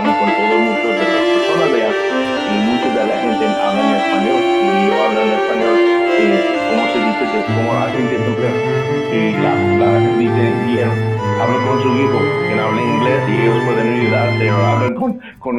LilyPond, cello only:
\new Staff \with { instrumentName = "Cello" } { \clef bass \time 4/4 \key d \minor \tempo 4 = 64 r1 | r1 | a,16 b,16 c16 a,16 b,16 c16 d16 e16 d16 g,16 a,16 b,16 a,16 b,16 a,8 | gis,16 b,16 c8 d16 f16 e16 d16 c8 b,8 a,4 | }